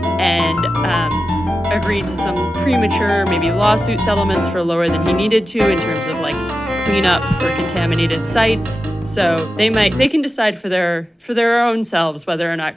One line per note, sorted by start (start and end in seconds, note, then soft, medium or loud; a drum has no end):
0.00 0.51 F2 medium
0.00 0.27 G3 medium
0.00 0.27 A3 soft
0.00 0.21 E5 medium
0.00 high conga soft
0.00 low agogo loud
0.04 0.28 E4 medium
0.21 0.39 G5 medium
0.21 high conga soft
0.39 0.57 C6 medium
0.39 high conga loud
0.39 low agogo medium
0.57 1.07 A#1 medium
0.57 0.75 E6 loud
0.57 high conga soft
0.75 0.99 A3 medium
0.75 0.99 C4 medium
0.75 0.99 D4 medium
0.75 0.93 D6 medium
0.75 high conga soft
0.75 low conga medium
0.75 low agogo loud
0.93 1.11 C6 loud
0.93 high conga soft
1.11 1.95 F1 loud
1.11 1.29 A#5 medium
1.11 high conga medium
1.11 low agogo loud
1.28 1.46 A5 medium
1.28 high conga medium
1.28 low agogo medium
1.46 1.70 G3 medium
1.46 1.71 A3 medium
1.46 1.71 E4 medium
1.46 1.64 G5 medium
1.46 high conga soft
1.64 1.76 E5 medium
1.64 high conga soft
1.64 low agogo loud
1.83 high conga loud
1.83 low agogo medium
2.01 2.34 C2 medium
2.01 high conga loud
2.18 2.42 E3 soft
2.18 2.43 A#3 soft
2.18 2.43 D4 medium
2.18 2.36 G5 medium
2.18 high conga soft
2.18 low agogo medium
2.36 2.54 E2 medium
2.36 2.54 A#4 medium
2.36 high conga soft
2.36 low agogo loud
2.54 3.39 F2 medium
2.54 2.73 D5 medium
2.54 high conga medium
2.54 low agogo medium
2.73 2.90 G5 loud
2.73 high conga medium
2.90 3.59 G3 medium
2.90 3.59 A3 soft
2.90 3.59 E4 medium
2.90 3.08 A5 medium
2.90 high conga soft
2.90 low agogo loud
3.08 3.26 G5 loud
3.08 high conga soft
3.26 3.44 F5 medium
3.26 high conga loud
3.26 low agogo medium
3.44 3.95 A#1 medium
3.44 3.62 E5 medium
3.44 high conga soft
3.62 3.86 A3 medium
3.62 3.87 C4 soft
3.62 3.87 D4 medium
3.62 3.80 D5 medium
3.62 high conga soft
3.62 low conga medium
3.62 low agogo loud
3.80 3.98 F5 medium
3.80 high conga soft
3.80 low conga medium
3.98 4.32 F1 loud
3.98 4.16 A#5 loud
3.98 high conga medium
3.98 low agogo loud
4.16 4.33 A5 medium
4.16 high conga medium
4.16 low agogo medium
4.34 4.48 F2 loud
4.34 4.46 C4 loud
4.34 4.46 E4 loud
4.34 4.46 F4 medium
4.34 high conga loud
4.34 high timbale loud
4.88 5.02 F2 medium
4.88 5.00 C4 medium
4.88 5.00 E4 medium
4.88 5.00 F4 medium
4.88 high conga medium
4.88 high timbale medium
5.06 5.20 C2 medium
5.06 5.18 C4 medium
5.06 5.18 E4 loud
5.06 5.18 G4 medium
5.06 high conga loud
5.06 high timbale loud
5.60 5.73 C2 loud
5.60 6.15 C4 medium
5.60 5.71 C4 medium
5.60 5.72 E4 medium
5.60 5.72 G4 medium
5.60 high conga loud
5.60 high timbale loud
5.78 5.93 A2 medium
5.78 5.93 A3 medium
5.78 5.93 A4 medium
5.78 high conga soft
5.78 high timbale medium
5.96 6.26 C3 medium
5.96 6.26 C4 medium
5.96 6.26 E4 medium
5.96 high conga soft
5.96 high timbale medium
6.14 6.34 E4 loud
6.14 high conga medium
6.14 low timbale medium
6.32 6.82 C2 medium
6.32 6.62 A2 medium
6.32 6.62 A3 medium
6.32 6.51 F4 medium
6.32 6.62 A4 medium
6.32 high conga soft
6.32 high timbale medium
6.49 6.69 D4 medium
6.49 high conga soft
6.49 high timbale medium
6.67 6.98 C3 medium
6.67 7.05 C4 medium
6.67 6.98 C4 medium
6.67 6.98 E4 medium
6.67 high conga soft
6.86 7.70 D#2 medium
6.86 high conga medium
6.86 high timbale medium
6.86 low timbale medium
7.03 7.19 A#2 medium
7.03 7.19 A#3 medium
7.03 7.21 C#4 medium
7.03 7.19 A#4 medium
7.03 high conga medium
7.03 high timbale medium
7.22 7.37 A#2 medium
7.22 7.37 A#3 medium
7.22 7.39 C#4 medium
7.22 7.37 A#4 medium
7.22 high conga soft
7.40 7.70 C#3 medium
7.40 7.77 C4 medium
7.40 7.70 C4 medium
7.40 7.70 D#4 medium
7.40 high conga soft
7.40 high timbale medium
7.58 high conga loud
7.58 low timbale soft
7.76 8.09 A#1 medium
7.76 8.06 A#2 medium
7.76 8.48 A#3 medium
7.76 8.06 A#3 medium
7.76 8.06 A#4 medium
7.76 high conga soft
7.76 high timbale medium
7.94 high conga soft
7.94 high timbale medium
8.12 8.29 A1 medium
8.12 8.27 C#3 medium
8.12 8.27 C#4 medium
8.12 8.27 D#4 medium
8.12 high conga soft
8.12 high timbale medium
8.30 9.14 G#1 medium
8.30 8.45 C#3 medium
8.30 8.45 C#4 medium
8.30 8.45 D#4 medium
8.30 high conga soft
8.30 low timbale medium
8.48 8.63 D#3 medium
8.48 8.63 D#4 medium
8.48 8.63 G4 medium
8.48 high conga medium
8.48 high timbale medium
8.65 8.81 C3 medium
8.65 8.81 C4 medium
8.65 8.81 C5 medium
8.65 high conga soft
8.65 high timbale loud
8.84 9.14 D#3 medium
8.84 9.14 D#4 medium
8.84 9.14 G4 medium
8.84 high conga soft
8.84 high timbale medium
9.02 high conga medium
9.02 low timbale medium
9.20 9.70 G#2 medium
9.20 9.50 C3 medium
9.20 9.50 C4 medium
9.20 9.50 C5 medium
9.20 high conga soft
9.20 high timbale medium
9.38 high conga soft
9.38 high timbale loud
9.56 9.86 D#3 medium
9.56 9.86 D#4 medium
9.56 9.86 G4 medium
9.56 high conga soft
9.74 10.06 B1 medium
9.74 high conga medium
9.74 high timbale medium
9.74 low timbale medium
9.92 10.06 B2 medium
9.92 10.06 B3 medium
9.92 10.06 B4 medium
9.92 high conga medium
9.92 high timbale medium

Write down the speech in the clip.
and um, agreed to some premature, maybe lawsuit settlements for lower than he needed to in terms of like cleanup for contaminated sites. So they might they can decide for their for their own selves whether or not